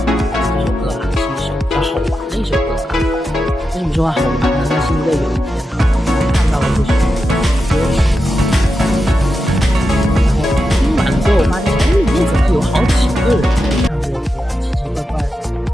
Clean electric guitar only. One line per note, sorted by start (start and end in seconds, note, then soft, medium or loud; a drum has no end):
5.79 5.95 E4 medium
5.79 5.93 B4 medium
5.79 5.92 C#5 medium
5.93 muted clean electric guitar stroke soft
6.07 muted clean electric guitar stroke soft
6.20 6.33 E4 medium
6.20 6.33 B4 medium
6.20 6.33 C#5 medium
6.34 muted clean electric guitar stroke soft
6.48 muted clean electric guitar stroke soft
6.61 6.77 E4 medium
6.61 6.75 B4 medium
6.61 6.74 C#5 loud
6.75 muted clean electric guitar stroke soft
6.88 7.04 E4 medium
6.88 7.03 B4 loud
6.88 7.01 C#5 loud
7.02 muted clean electric guitar stroke soft
7.16 muted clean electric guitar stroke soft
7.30 7.42 E4 medium
7.30 7.42 B4 medium
7.30 7.42 C#5 medium
7.43 muted clean electric guitar stroke soft
7.57 muted clean electric guitar stroke soft
7.70 7.86 E4 medium
7.70 7.84 B4 loud
7.70 7.83 C#5 medium
7.84 muted clean electric guitar stroke soft
7.97 8.13 E4 medium
7.97 8.11 A4 medium
7.97 8.10 C#5 medium
8.11 muted clean electric guitar stroke soft
8.25 muted clean electric guitar stroke soft
8.38 8.51 E4 medium
8.38 8.51 A4 medium
8.38 8.51 C#5 medium
8.52 muted clean electric guitar stroke soft
8.66 muted clean electric guitar stroke soft
8.80 8.95 E4 medium
8.80 8.93 A4 medium
8.80 8.92 C#5 loud
8.93 muted clean electric guitar stroke soft
9.07 9.22 E4 medium
9.07 9.21 A4 medium
9.07 9.19 C#5 loud
9.21 muted clean electric guitar stroke soft
9.34 muted clean electric guitar stroke soft
9.47 9.60 E4 medium
9.47 9.60 A4 medium
9.47 9.60 C#5 medium
9.62 muted clean electric guitar stroke soft
9.75 9.87 E4 medium
9.75 9.89 A4 medium
9.75 9.89 C#5 medium
9.88 10.01 E4 medium
9.88 10.01 G#4 medium
9.88 10.01 C#5 medium
10.16 10.31 E4 medium
10.16 10.30 G#4 medium
10.16 10.28 C#5 medium
10.29 muted clean electric guitar stroke medium
10.43 muted clean electric guitar stroke soft
10.57 10.69 E4 medium
10.57 10.69 G#4 medium
10.57 10.69 C#5 medium
10.71 muted clean electric guitar stroke medium
10.84 muted clean electric guitar stroke medium
10.98 11.13 E4 loud
10.98 11.12 G#4 loud
10.98 11.10 C#5 loud
11.11 muted clean electric guitar stroke medium
11.25 11.40 E4 medium
11.25 11.39 G#4 medium
11.25 11.38 C#5 loud
11.39 muted clean electric guitar stroke medium
11.52 muted clean electric guitar stroke soft
11.66 11.78 E4 medium
11.66 11.79 G#4 medium
11.66 11.78 C#5 medium
11.79 11.95 E4 medium
11.79 11.93 G#4 medium
11.79 11.92 C#5 loud
11.93 muted clean electric guitar stroke soft
12.07 muted clean electric guitar stroke soft
12.20 12.33 E4 medium
12.20 12.33 G#4 medium
12.20 12.33 C#5 medium
12.34 12.50 D4 medium
12.34 12.48 F#4 medium
12.34 12.47 C#5 loud
12.48 muted clean electric guitar stroke medium
12.61 muted clean electric guitar stroke soft
12.75 12.87 D4 medium
12.75 12.88 F#4 medium
12.75 12.87 C#5 medium
12.89 muted clean electric guitar stroke soft
13.02 muted clean electric guitar stroke medium
13.16 13.31 D4 medium
13.16 13.30 F#4 medium
13.16 13.28 C#5 medium
13.29 muted clean electric guitar stroke soft
13.43 13.58 D4 medium
13.43 13.57 F#4 medium
13.43 13.56 C#5 loud
13.57 muted clean electric guitar stroke soft
13.70 muted clean electric guitar stroke soft
13.84 13.87 C#5 medium